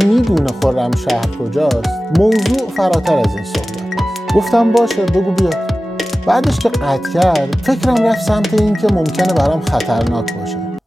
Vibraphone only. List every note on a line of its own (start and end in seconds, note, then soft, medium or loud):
0.01 0.17 F#3 medium
0.18 0.23 B3 loud
0.31 0.43 F#4 medium
0.49 0.61 G3 loud
0.62 0.69 F#3 medium
0.79 0.92 F#3 medium
0.93 1.04 F#4 loud
1.10 1.23 F#3 medium
1.23 1.34 C#4 medium
1.40 1.46 F#3 medium
1.54 1.60 C#4 medium
1.71 1.80 F#4 loud
1.85 1.96 F#3 medium
2.02 2.10 F#3 medium
2.15 2.31 F#3 medium
2.32 2.37 B3 loud
2.46 2.57 F#4 medium
2.63 2.76 C#4 medium
2.76 2.83 F#3 medium
2.94 3.06 F#3 medium
3.07 3.23 F#3 medium
3.24 3.33 F#3 medium
3.38 3.54 F#3 medium
3.55 3.60 E4 medium
3.68 3.75 F#3 loud
3.85 3.98 F#3 medium
3.99 4.10 F#3 medium
4.16 4.25 F#3 medium
4.29 4.46 F#3 medium
4.47 4.52 B3 medium
4.60 4.71 F#4 medium
4.77 4.90 C#4 medium
4.91 4.97 F#3 medium
5.08 5.20 F#3 medium
5.21 5.37 F#3 loud
5.38 5.47 F#3 medium
5.52 5.68 F#3 medium
5.69 5.74 E4 medium
5.82 5.89 F#3 loud
6.00 6.12 F#3 medium
6.13 6.24 F#3 medium
6.30 6.39 F#3 medium
6.44 6.60 F#3 medium
6.61 6.66 B3 loud
6.74 6.85 F#4 medium
6.91 7.04 C#4 medium
7.05 7.12 F#3 medium
7.22 7.34 F#3 medium
7.35 7.51 F#3 loud
7.53 7.61 F#3 medium
7.66 7.82 F#3 medium
7.83 7.89 E4 medium
7.97 8.03 F#3 loud
8.14 8.26 F#3 medium
8.28 8.38 F#3 medium
8.45 8.53 F#3 medium
8.58 8.74 F#3 medium
8.75 8.80 B3 loud
8.89 9.00 F#4 medium
9.06 9.19 C#4 medium
9.19 9.26 F#3 medium
9.36 9.49 F#3 medium
9.50 9.66 F#3 medium
9.67 9.76 F#3 medium
9.80 9.97 F#3 medium
9.98 10.03 E4 medium
10.11 10.18 F#3 loud
10.28 10.40 F#3 medium
10.42 10.53 F#3 medium
10.59 10.67 F#3 medium
10.72 10.79 C#4 medium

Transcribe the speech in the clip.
می‌دونه خورم شهر کجاست موضوع فراتر از این صحبت هست گفتم باشه بگو بیاد. بعدش که قطع کرد فکرم رفت سمت این که ممکنه برام خطرناک باشه.